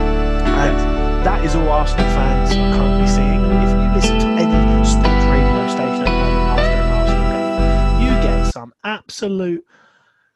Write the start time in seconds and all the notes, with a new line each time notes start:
Already playing: D1 A3 D4 E4 F#4 A4 D5 F#5 A5 E6
0.45 A3 D4 E4 F#4
0.96 D1 A4
1.22 B4
1.47 D1 C5
1.73 D5
1.98 E1 E3 G3 B3 E4 G4 B4 E5 E6
2.48 G3 B3 E4 G4
2.74 E1
3.00 G3 B3 E4 G4
3.50 E1 G3 B3 E4 G4
4.01 G3 A3 B3 E4 G4 A4
4.52 G1 G3 B3 E4 G4
5.04 G3 B3 E4 G4 B4
5.55 G3 B3 E4 G4
6.05 E1 E3 G3 B3 E4 F#4 B4
6.56 G3 B3 E4 F#4 E5
7.07 G3 B3 E4 G4
7.57 F#1 G3 B3 E4 G4
8.08 E1 G3 B3 E4 G4